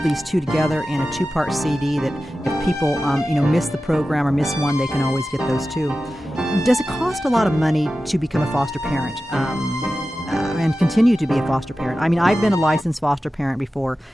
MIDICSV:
0, 0, Header, 1, 5, 480
1, 0, Start_track
1, 0, Key_signature, -2, "major"
1, 0, Tempo, 491400
1, 468, Time_signature, 4, 2, 24, 8
1, 12523, End_track
2, 0, Start_track
2, 0, Title_t, "Violin section"
2, 0, Program_c, 0, 48
2, 0, Note_on_c, 0, 82, 68
2, 224, Note_off_c, 0, 82, 0
2, 476, Note_on_c, 0, 84, 97
2, 698, Note_off_c, 0, 84, 0
2, 716, Note_on_c, 0, 82, 92
2, 1331, Note_off_c, 0, 82, 0
2, 1373, Note_on_c, 0, 82, 53
2, 1439, Note_off_c, 0, 82, 0
2, 1452, Note_on_c, 0, 81, 75
2, 2164, Note_off_c, 0, 81, 0
2, 2401, Note_on_c, 0, 79, 104
2, 3072, Note_off_c, 0, 79, 0
2, 3095, Note_on_c, 0, 77, 90
2, 3340, Note_off_c, 0, 77, 0
2, 3340, Note_on_c, 0, 74, 78
2, 3820, Note_off_c, 0, 74, 0
2, 4330, Note_on_c, 0, 86, 105
2, 4538, Note_off_c, 0, 86, 0
2, 4559, Note_on_c, 0, 84, 102
2, 5267, Note_off_c, 0, 84, 0
2, 5272, Note_on_c, 0, 82, 80
2, 5986, Note_off_c, 0, 82, 0
2, 6230, Note_on_c, 0, 81, 110
2, 6907, Note_off_c, 0, 81, 0
2, 6965, Note_on_c, 0, 79, 88
2, 7194, Note_off_c, 0, 79, 0
2, 7197, Note_on_c, 0, 77, 71
2, 7674, Note_off_c, 0, 77, 0
2, 8154, Note_on_c, 0, 81, 94
2, 8378, Note_off_c, 0, 81, 0
2, 8397, Note_on_c, 0, 82, 90
2, 9115, Note_on_c, 0, 84, 103
2, 9118, Note_off_c, 0, 82, 0
2, 10076, Note_off_c, 0, 84, 0
2, 10081, Note_on_c, 0, 79, 82
2, 11033, Note_off_c, 0, 79, 0
2, 11994, Note_on_c, 0, 84, 114
2, 12211, Note_off_c, 0, 84, 0
2, 12226, Note_on_c, 0, 82, 103
2, 12523, Note_off_c, 0, 82, 0
2, 12523, End_track
3, 0, Start_track
3, 0, Title_t, "Bandoneon"
3, 0, Program_c, 1, 23
3, 0, Note_on_c, 1, 79, 83
3, 197, Note_off_c, 1, 79, 0
3, 12523, End_track
4, 0, Start_track
4, 0, Title_t, "Bandoneon"
4, 0, Program_c, 2, 23
4, 473, Note_on_c, 2, 62, 65
4, 474, Note_on_c, 2, 58, 73
4, 478, Note_on_c, 2, 65, 77
4, 674, Note_off_c, 2, 62, 0
4, 675, Note_off_c, 2, 58, 0
4, 677, Note_off_c, 2, 65, 0
4, 953, Note_on_c, 2, 58, 47
4, 957, Note_on_c, 2, 62, 45
4, 960, Note_on_c, 2, 65, 49
4, 1156, Note_off_c, 2, 58, 0
4, 1158, Note_off_c, 2, 62, 0
4, 1159, Note_off_c, 2, 65, 0
4, 1438, Note_on_c, 2, 60, 76
4, 1441, Note_on_c, 2, 63, 69
4, 1444, Note_on_c, 2, 67, 78
4, 1639, Note_off_c, 2, 60, 0
4, 1641, Note_off_c, 2, 63, 0
4, 1642, Note_off_c, 2, 67, 0
4, 1919, Note_on_c, 2, 60, 53
4, 1923, Note_on_c, 2, 63, 48
4, 1928, Note_on_c, 2, 67, 56
4, 2119, Note_off_c, 2, 60, 0
4, 2121, Note_off_c, 2, 63, 0
4, 2123, Note_off_c, 2, 67, 0
4, 2400, Note_on_c, 2, 67, 68
4, 2401, Note_on_c, 2, 58, 72
4, 2402, Note_on_c, 2, 69, 82
4, 2596, Note_off_c, 2, 67, 0
4, 2597, Note_off_c, 2, 58, 0
4, 2598, Note_off_c, 2, 69, 0
4, 2881, Note_on_c, 2, 58, 48
4, 2884, Note_on_c, 2, 67, 45
4, 2884, Note_on_c, 2, 69, 55
4, 3075, Note_off_c, 2, 58, 0
4, 3076, Note_off_c, 2, 67, 0
4, 3077, Note_off_c, 2, 69, 0
4, 3355, Note_on_c, 2, 60, 76
4, 3359, Note_on_c, 2, 62, 73
4, 3360, Note_on_c, 2, 70, 85
4, 3551, Note_off_c, 2, 60, 0
4, 3553, Note_off_c, 2, 62, 0
4, 3554, Note_off_c, 2, 70, 0
4, 3828, Note_on_c, 2, 62, 48
4, 3829, Note_on_c, 2, 60, 53
4, 3831, Note_on_c, 2, 70, 59
4, 4026, Note_off_c, 2, 60, 0
4, 4026, Note_off_c, 2, 62, 0
4, 4027, Note_off_c, 2, 70, 0
4, 4311, Note_on_c, 2, 59, 77
4, 4314, Note_on_c, 2, 67, 81
4, 4316, Note_on_c, 2, 62, 67
4, 4506, Note_off_c, 2, 59, 0
4, 4507, Note_off_c, 2, 67, 0
4, 4508, Note_off_c, 2, 62, 0
4, 4790, Note_on_c, 2, 59, 47
4, 4792, Note_on_c, 2, 62, 46
4, 4792, Note_on_c, 2, 67, 52
4, 4985, Note_off_c, 2, 59, 0
4, 4986, Note_off_c, 2, 62, 0
4, 4986, Note_off_c, 2, 67, 0
4, 5266, Note_on_c, 2, 60, 76
4, 5267, Note_on_c, 2, 63, 69
4, 5268, Note_on_c, 2, 67, 83
4, 5463, Note_off_c, 2, 60, 0
4, 5464, Note_off_c, 2, 63, 0
4, 5464, Note_off_c, 2, 67, 0
4, 5747, Note_on_c, 2, 60, 49
4, 5751, Note_on_c, 2, 63, 46
4, 5752, Note_on_c, 2, 67, 59
4, 5945, Note_off_c, 2, 60, 0
4, 5947, Note_off_c, 2, 63, 0
4, 5948, Note_off_c, 2, 67, 0
4, 6221, Note_on_c, 2, 65, 66
4, 6224, Note_on_c, 2, 57, 71
4, 6227, Note_on_c, 2, 67, 81
4, 6422, Note_off_c, 2, 65, 0
4, 6424, Note_off_c, 2, 57, 0
4, 6425, Note_off_c, 2, 67, 0
4, 6704, Note_on_c, 2, 57, 49
4, 6706, Note_on_c, 2, 67, 49
4, 6708, Note_on_c, 2, 65, 44
4, 6904, Note_off_c, 2, 57, 0
4, 6905, Note_off_c, 2, 67, 0
4, 6906, Note_off_c, 2, 65, 0
4, 7179, Note_on_c, 2, 57, 76
4, 7182, Note_on_c, 2, 65, 72
4, 7184, Note_on_c, 2, 67, 83
4, 7383, Note_off_c, 2, 57, 0
4, 7385, Note_off_c, 2, 65, 0
4, 7386, Note_off_c, 2, 67, 0
4, 7667, Note_on_c, 2, 65, 46
4, 7669, Note_on_c, 2, 57, 51
4, 7671, Note_on_c, 2, 67, 55
4, 7871, Note_off_c, 2, 65, 0
4, 7872, Note_off_c, 2, 57, 0
4, 7873, Note_off_c, 2, 67, 0
4, 8156, Note_on_c, 2, 62, 67
4, 8158, Note_on_c, 2, 58, 68
4, 8160, Note_on_c, 2, 65, 77
4, 8357, Note_off_c, 2, 62, 0
4, 8358, Note_off_c, 2, 58, 0
4, 8359, Note_off_c, 2, 65, 0
4, 8631, Note_on_c, 2, 58, 48
4, 8636, Note_on_c, 2, 62, 46
4, 8636, Note_on_c, 2, 65, 54
4, 8835, Note_off_c, 2, 58, 0
4, 8837, Note_off_c, 2, 62, 0
4, 8838, Note_off_c, 2, 65, 0
4, 9111, Note_on_c, 2, 60, 80
4, 9115, Note_on_c, 2, 67, 84
4, 9117, Note_on_c, 2, 63, 72
4, 9316, Note_off_c, 2, 60, 0
4, 9318, Note_off_c, 2, 67, 0
4, 9319, Note_off_c, 2, 63, 0
4, 9597, Note_on_c, 2, 60, 51
4, 9600, Note_on_c, 2, 67, 53
4, 9601, Note_on_c, 2, 63, 47
4, 9799, Note_off_c, 2, 60, 0
4, 9800, Note_off_c, 2, 67, 0
4, 9801, Note_off_c, 2, 63, 0
4, 10076, Note_on_c, 2, 59, 77
4, 10078, Note_on_c, 2, 67, 83
4, 10079, Note_on_c, 2, 62, 68
4, 10278, Note_off_c, 2, 59, 0
4, 10279, Note_off_c, 2, 62, 0
4, 10279, Note_off_c, 2, 67, 0
4, 10552, Note_on_c, 2, 62, 46
4, 10554, Note_on_c, 2, 59, 50
4, 10555, Note_on_c, 2, 67, 58
4, 10754, Note_off_c, 2, 59, 0
4, 10754, Note_off_c, 2, 62, 0
4, 10755, Note_off_c, 2, 67, 0
4, 11035, Note_on_c, 2, 60, 76
4, 11035, Note_on_c, 2, 63, 70
4, 11038, Note_on_c, 2, 67, 94
4, 11233, Note_off_c, 2, 60, 0
4, 11233, Note_off_c, 2, 63, 0
4, 11234, Note_off_c, 2, 67, 0
4, 11509, Note_on_c, 2, 60, 54
4, 11510, Note_on_c, 2, 67, 59
4, 11511, Note_on_c, 2, 63, 50
4, 11709, Note_off_c, 2, 60, 0
4, 11709, Note_off_c, 2, 67, 0
4, 11710, Note_off_c, 2, 63, 0
4, 11986, Note_on_c, 2, 58, 76
4, 11991, Note_on_c, 2, 62, 71
4, 11994, Note_on_c, 2, 68, 87
4, 12185, Note_off_c, 2, 58, 0
4, 12188, Note_off_c, 2, 62, 0
4, 12189, Note_off_c, 2, 68, 0
4, 12470, Note_on_c, 2, 58, 51
4, 12470, Note_on_c, 2, 68, 58
4, 12472, Note_on_c, 2, 62, 48
4, 12523, Note_off_c, 2, 58, 0
4, 12523, Note_off_c, 2, 62, 0
4, 12523, Note_off_c, 2, 68, 0
4, 12523, End_track
5, 0, Start_track
5, 0, Title_t, "Grand piano"
5, 0, Program_c, 3, 0
5, 0, Note_on_c, 3, 38, 42
5, 0, Note_on_c, 3, 50, 44
5, 0, Note_on_c, 3, 55, 32
5, 0, Note_on_c, 3, 58, 36
5, 0, Note_on_c, 3, 67, 42
5, 182, Note_off_c, 3, 50, 0
5, 182, Note_off_c, 3, 55, 0
5, 183, Note_off_c, 3, 38, 0
5, 183, Note_off_c, 3, 58, 0
5, 185, Note_off_c, 3, 67, 0
5, 462, Note_on_c, 3, 46, 70
5, 463, Note_on_c, 3, 50, 59
5, 464, Note_on_c, 3, 34, 75
5, 465, Note_on_c, 3, 53, 56
5, 466, Note_on_c, 3, 65, 66
5, 467, Note_on_c, 3, 58, 57
5, 669, Note_off_c, 3, 34, 0
5, 669, Note_off_c, 3, 46, 0
5, 669, Note_off_c, 3, 50, 0
5, 670, Note_off_c, 3, 53, 0
5, 671, Note_off_c, 3, 58, 0
5, 671, Note_off_c, 3, 65, 0
5, 946, Note_on_c, 3, 50, 45
5, 946, Note_on_c, 3, 53, 38
5, 950, Note_on_c, 3, 29, 48
5, 950, Note_on_c, 3, 41, 50
5, 950, Note_on_c, 3, 65, 46
5, 951, Note_on_c, 3, 58, 40
5, 1153, Note_off_c, 3, 50, 0
5, 1153, Note_off_c, 3, 53, 0
5, 1154, Note_off_c, 3, 29, 0
5, 1154, Note_off_c, 3, 65, 0
5, 1155, Note_off_c, 3, 41, 0
5, 1155, Note_off_c, 3, 58, 0
5, 1436, Note_on_c, 3, 51, 69
5, 1438, Note_on_c, 3, 48, 78
5, 1438, Note_on_c, 3, 60, 64
5, 1440, Note_on_c, 3, 36, 78
5, 1440, Note_on_c, 3, 55, 64
5, 1442, Note_on_c, 3, 67, 77
5, 1638, Note_off_c, 3, 51, 0
5, 1639, Note_off_c, 3, 48, 0
5, 1639, Note_off_c, 3, 60, 0
5, 1640, Note_off_c, 3, 36, 0
5, 1640, Note_off_c, 3, 55, 0
5, 1641, Note_off_c, 3, 67, 0
5, 1922, Note_on_c, 3, 51, 43
5, 1926, Note_on_c, 3, 43, 51
5, 1927, Note_on_c, 3, 31, 50
5, 1928, Note_on_c, 3, 55, 40
5, 1928, Note_on_c, 3, 60, 41
5, 1931, Note_on_c, 3, 67, 48
5, 2120, Note_off_c, 3, 51, 0
5, 2122, Note_off_c, 3, 43, 0
5, 2123, Note_off_c, 3, 31, 0
5, 2123, Note_off_c, 3, 55, 0
5, 2124, Note_off_c, 3, 60, 0
5, 2125, Note_off_c, 3, 67, 0
5, 2222, Note_on_c, 3, 40, 46
5, 2278, Note_off_c, 3, 40, 0
5, 2278, Note_on_c, 3, 41, 56
5, 2336, Note_off_c, 3, 41, 0
5, 2340, Note_on_c, 3, 42, 65
5, 2397, Note_off_c, 3, 42, 0
5, 2405, Note_on_c, 3, 50, 64
5, 2407, Note_on_c, 3, 57, 59
5, 2408, Note_on_c, 3, 31, 79
5, 2410, Note_on_c, 3, 58, 61
5, 2411, Note_on_c, 3, 43, 78
5, 2411, Note_on_c, 3, 67, 72
5, 2599, Note_off_c, 3, 50, 0
5, 2600, Note_off_c, 3, 31, 0
5, 2600, Note_off_c, 3, 57, 0
5, 2602, Note_off_c, 3, 43, 0
5, 2602, Note_off_c, 3, 58, 0
5, 2602, Note_off_c, 3, 67, 0
5, 2871, Note_on_c, 3, 50, 54
5, 2874, Note_on_c, 3, 38, 50
5, 2874, Note_on_c, 3, 57, 41
5, 2874, Note_on_c, 3, 58, 42
5, 2879, Note_on_c, 3, 67, 47
5, 3071, Note_off_c, 3, 50, 0
5, 3072, Note_off_c, 3, 38, 0
5, 3072, Note_off_c, 3, 57, 0
5, 3072, Note_off_c, 3, 58, 0
5, 3074, Note_off_c, 3, 67, 0
5, 3342, Note_on_c, 3, 50, 70
5, 3345, Note_on_c, 3, 34, 77
5, 3346, Note_on_c, 3, 46, 83
5, 3347, Note_on_c, 3, 58, 65
5, 3347, Note_on_c, 3, 60, 63
5, 3350, Note_on_c, 3, 65, 73
5, 3544, Note_off_c, 3, 50, 0
5, 3546, Note_off_c, 3, 34, 0
5, 3546, Note_off_c, 3, 46, 0
5, 3547, Note_off_c, 3, 58, 0
5, 3547, Note_off_c, 3, 60, 0
5, 3549, Note_off_c, 3, 65, 0
5, 3827, Note_on_c, 3, 29, 55
5, 3827, Note_on_c, 3, 50, 44
5, 3829, Note_on_c, 3, 41, 50
5, 3831, Note_on_c, 3, 58, 41
5, 3832, Note_on_c, 3, 60, 40
5, 3833, Note_on_c, 3, 65, 47
5, 4025, Note_off_c, 3, 29, 0
5, 4025, Note_off_c, 3, 50, 0
5, 4026, Note_off_c, 3, 41, 0
5, 4027, Note_off_c, 3, 58, 0
5, 4028, Note_off_c, 3, 60, 0
5, 4028, Note_off_c, 3, 65, 0
5, 4122, Note_on_c, 3, 40, 48
5, 4174, Note_on_c, 3, 41, 55
5, 4181, Note_off_c, 3, 40, 0
5, 4233, Note_on_c, 3, 42, 71
5, 4237, Note_off_c, 3, 41, 0
5, 4289, Note_on_c, 3, 50, 70
5, 4292, Note_on_c, 3, 55, 60
5, 4293, Note_on_c, 3, 43, 80
5, 4293, Note_on_c, 3, 59, 63
5, 4293, Note_on_c, 3, 67, 76
5, 4294, Note_on_c, 3, 31, 80
5, 4296, Note_off_c, 3, 42, 0
5, 4495, Note_off_c, 3, 50, 0
5, 4497, Note_off_c, 3, 43, 0
5, 4497, Note_off_c, 3, 55, 0
5, 4497, Note_off_c, 3, 59, 0
5, 4497, Note_off_c, 3, 67, 0
5, 4498, Note_off_c, 3, 31, 0
5, 4772, Note_on_c, 3, 50, 51
5, 4775, Note_on_c, 3, 55, 39
5, 4775, Note_on_c, 3, 59, 40
5, 4776, Note_on_c, 3, 38, 55
5, 4780, Note_on_c, 3, 67, 51
5, 4977, Note_off_c, 3, 50, 0
5, 4977, Note_off_c, 3, 55, 0
5, 4978, Note_off_c, 3, 38, 0
5, 4978, Note_off_c, 3, 59, 0
5, 4980, Note_off_c, 3, 67, 0
5, 5260, Note_on_c, 3, 51, 70
5, 5262, Note_on_c, 3, 55, 69
5, 5264, Note_on_c, 3, 36, 85
5, 5264, Note_on_c, 3, 48, 85
5, 5264, Note_on_c, 3, 60, 65
5, 5266, Note_on_c, 3, 67, 76
5, 5460, Note_off_c, 3, 51, 0
5, 5462, Note_off_c, 3, 36, 0
5, 5462, Note_off_c, 3, 48, 0
5, 5462, Note_off_c, 3, 55, 0
5, 5462, Note_off_c, 3, 60, 0
5, 5463, Note_off_c, 3, 67, 0
5, 5737, Note_on_c, 3, 51, 43
5, 5742, Note_on_c, 3, 43, 52
5, 5742, Note_on_c, 3, 55, 42
5, 5743, Note_on_c, 3, 31, 48
5, 5744, Note_on_c, 3, 60, 40
5, 5745, Note_on_c, 3, 67, 49
5, 5940, Note_off_c, 3, 51, 0
5, 5942, Note_off_c, 3, 43, 0
5, 5942, Note_off_c, 3, 55, 0
5, 5943, Note_off_c, 3, 31, 0
5, 5943, Note_off_c, 3, 60, 0
5, 5944, Note_off_c, 3, 67, 0
5, 6041, Note_on_c, 3, 38, 47
5, 6100, Note_off_c, 3, 38, 0
5, 6105, Note_on_c, 3, 39, 55
5, 6162, Note_off_c, 3, 39, 0
5, 6168, Note_on_c, 3, 40, 69
5, 6224, Note_off_c, 3, 40, 0
5, 6226, Note_on_c, 3, 48, 67
5, 6228, Note_on_c, 3, 55, 58
5, 6231, Note_on_c, 3, 53, 71
5, 6231, Note_on_c, 3, 57, 63
5, 6232, Note_on_c, 3, 41, 76
5, 6233, Note_on_c, 3, 65, 69
5, 6425, Note_off_c, 3, 48, 0
5, 6426, Note_off_c, 3, 55, 0
5, 6427, Note_off_c, 3, 41, 0
5, 6427, Note_off_c, 3, 53, 0
5, 6427, Note_off_c, 3, 57, 0
5, 6428, Note_off_c, 3, 65, 0
5, 6707, Note_on_c, 3, 48, 54
5, 6708, Note_on_c, 3, 55, 39
5, 6711, Note_on_c, 3, 36, 54
5, 6716, Note_on_c, 3, 57, 40
5, 6716, Note_on_c, 3, 65, 49
5, 6906, Note_off_c, 3, 55, 0
5, 6908, Note_off_c, 3, 36, 0
5, 6909, Note_off_c, 3, 48, 0
5, 6910, Note_off_c, 3, 57, 0
5, 6910, Note_off_c, 3, 65, 0
5, 7186, Note_on_c, 3, 48, 67
5, 7187, Note_on_c, 3, 53, 78
5, 7188, Note_on_c, 3, 55, 61
5, 7189, Note_on_c, 3, 57, 61
5, 7190, Note_on_c, 3, 41, 80
5, 7190, Note_on_c, 3, 65, 76
5, 7387, Note_off_c, 3, 48, 0
5, 7388, Note_off_c, 3, 53, 0
5, 7388, Note_off_c, 3, 55, 0
5, 7389, Note_off_c, 3, 41, 0
5, 7389, Note_off_c, 3, 57, 0
5, 7389, Note_off_c, 3, 65, 0
5, 7663, Note_on_c, 3, 48, 54
5, 7664, Note_on_c, 3, 36, 54
5, 7666, Note_on_c, 3, 55, 40
5, 7667, Note_on_c, 3, 57, 40
5, 7672, Note_on_c, 3, 65, 50
5, 7869, Note_off_c, 3, 36, 0
5, 7869, Note_off_c, 3, 48, 0
5, 7870, Note_off_c, 3, 55, 0
5, 7871, Note_off_c, 3, 57, 0
5, 7873, Note_off_c, 3, 65, 0
5, 8144, Note_on_c, 3, 50, 64
5, 8144, Note_on_c, 3, 53, 61
5, 8147, Note_on_c, 3, 46, 77
5, 8149, Note_on_c, 3, 34, 75
5, 8150, Note_on_c, 3, 58, 61
5, 8150, Note_on_c, 3, 65, 70
5, 8351, Note_off_c, 3, 50, 0
5, 8351, Note_off_c, 3, 53, 0
5, 8353, Note_off_c, 3, 46, 0
5, 8354, Note_off_c, 3, 34, 0
5, 8354, Note_off_c, 3, 58, 0
5, 8354, Note_off_c, 3, 65, 0
5, 8631, Note_on_c, 3, 50, 43
5, 8632, Note_on_c, 3, 53, 39
5, 8633, Note_on_c, 3, 41, 52
5, 8637, Note_on_c, 3, 29, 52
5, 8637, Note_on_c, 3, 58, 42
5, 8638, Note_on_c, 3, 65, 49
5, 8835, Note_off_c, 3, 50, 0
5, 8835, Note_off_c, 3, 53, 0
5, 8836, Note_off_c, 3, 41, 0
5, 8838, Note_off_c, 3, 29, 0
5, 8838, Note_off_c, 3, 58, 0
5, 8839, Note_off_c, 3, 65, 0
5, 9111, Note_on_c, 3, 55, 63
5, 9112, Note_on_c, 3, 36, 81
5, 9112, Note_on_c, 3, 51, 74
5, 9113, Note_on_c, 3, 60, 64
5, 9116, Note_on_c, 3, 48, 80
5, 9117, Note_on_c, 3, 67, 82
5, 9316, Note_off_c, 3, 55, 0
5, 9317, Note_off_c, 3, 36, 0
5, 9317, Note_off_c, 3, 51, 0
5, 9317, Note_off_c, 3, 60, 0
5, 9319, Note_off_c, 3, 48, 0
5, 9319, Note_off_c, 3, 67, 0
5, 9588, Note_on_c, 3, 31, 50
5, 9589, Note_on_c, 3, 51, 44
5, 9590, Note_on_c, 3, 43, 49
5, 9593, Note_on_c, 3, 55, 42
5, 9594, Note_on_c, 3, 60, 40
5, 9594, Note_on_c, 3, 67, 51
5, 9794, Note_off_c, 3, 31, 0
5, 9795, Note_off_c, 3, 43, 0
5, 9795, Note_off_c, 3, 51, 0
5, 9797, Note_off_c, 3, 55, 0
5, 9797, Note_off_c, 3, 60, 0
5, 9797, Note_off_c, 3, 67, 0
5, 9889, Note_on_c, 3, 40, 49
5, 9950, Note_on_c, 3, 41, 59
5, 9953, Note_off_c, 3, 40, 0
5, 10014, Note_off_c, 3, 41, 0
5, 10014, Note_on_c, 3, 42, 63
5, 10076, Note_off_c, 3, 42, 0
5, 10076, Note_on_c, 3, 50, 67
5, 10076, Note_on_c, 3, 55, 66
5, 10078, Note_on_c, 3, 43, 82
5, 10080, Note_on_c, 3, 31, 81
5, 10082, Note_on_c, 3, 59, 60
5, 10083, Note_on_c, 3, 67, 77
5, 10278, Note_off_c, 3, 50, 0
5, 10278, Note_off_c, 3, 55, 0
5, 10279, Note_off_c, 3, 43, 0
5, 10280, Note_off_c, 3, 31, 0
5, 10281, Note_off_c, 3, 59, 0
5, 10282, Note_off_c, 3, 67, 0
5, 10552, Note_on_c, 3, 55, 42
5, 10555, Note_on_c, 3, 50, 54
5, 10558, Note_on_c, 3, 38, 50
5, 10559, Note_on_c, 3, 59, 44
5, 10561, Note_on_c, 3, 67, 53
5, 10754, Note_off_c, 3, 55, 0
5, 10756, Note_off_c, 3, 38, 0
5, 10757, Note_off_c, 3, 50, 0
5, 10757, Note_off_c, 3, 59, 0
5, 10758, Note_off_c, 3, 67, 0
5, 11029, Note_on_c, 3, 51, 72
5, 11030, Note_on_c, 3, 55, 69
5, 11031, Note_on_c, 3, 36, 87
5, 11032, Note_on_c, 3, 60, 70
5, 11033, Note_on_c, 3, 48, 87
5, 11038, Note_on_c, 3, 67, 86
5, 11230, Note_off_c, 3, 51, 0
5, 11230, Note_off_c, 3, 55, 0
5, 11231, Note_off_c, 3, 36, 0
5, 11232, Note_off_c, 3, 48, 0
5, 11232, Note_off_c, 3, 60, 0
5, 11235, Note_off_c, 3, 67, 0
5, 11511, Note_on_c, 3, 31, 56
5, 11513, Note_on_c, 3, 43, 57
5, 11513, Note_on_c, 3, 51, 48
5, 11514, Note_on_c, 3, 55, 45
5, 11516, Note_on_c, 3, 60, 43
5, 11518, Note_on_c, 3, 67, 52
5, 11710, Note_off_c, 3, 31, 0
5, 11711, Note_off_c, 3, 43, 0
5, 11711, Note_off_c, 3, 51, 0
5, 11711, Note_off_c, 3, 55, 0
5, 11712, Note_off_c, 3, 60, 0
5, 11713, Note_off_c, 3, 67, 0
5, 11807, Note_on_c, 3, 31, 50
5, 11860, Note_on_c, 3, 32, 58
5, 11866, Note_off_c, 3, 31, 0
5, 11920, Note_on_c, 3, 33, 76
5, 11922, Note_off_c, 3, 32, 0
5, 11966, Note_on_c, 3, 50, 73
5, 11971, Note_on_c, 3, 46, 84
5, 11972, Note_on_c, 3, 34, 79
5, 11972, Note_on_c, 3, 56, 64
5, 11973, Note_on_c, 3, 58, 61
5, 11974, Note_on_c, 3, 65, 79
5, 11982, Note_off_c, 3, 33, 0
5, 12175, Note_off_c, 3, 50, 0
5, 12178, Note_off_c, 3, 34, 0
5, 12178, Note_off_c, 3, 46, 0
5, 12178, Note_off_c, 3, 56, 0
5, 12179, Note_off_c, 3, 58, 0
5, 12179, Note_off_c, 3, 65, 0
5, 12448, Note_on_c, 3, 41, 57
5, 12448, Note_on_c, 3, 50, 49
5, 12449, Note_on_c, 3, 65, 49
5, 12450, Note_on_c, 3, 58, 45
5, 12452, Note_on_c, 3, 56, 45
5, 12453, Note_on_c, 3, 29, 56
5, 12523, Note_off_c, 3, 29, 0
5, 12523, Note_off_c, 3, 41, 0
5, 12523, Note_off_c, 3, 50, 0
5, 12523, Note_off_c, 3, 56, 0
5, 12523, Note_off_c, 3, 58, 0
5, 12523, Note_off_c, 3, 65, 0
5, 12523, End_track
0, 0, End_of_file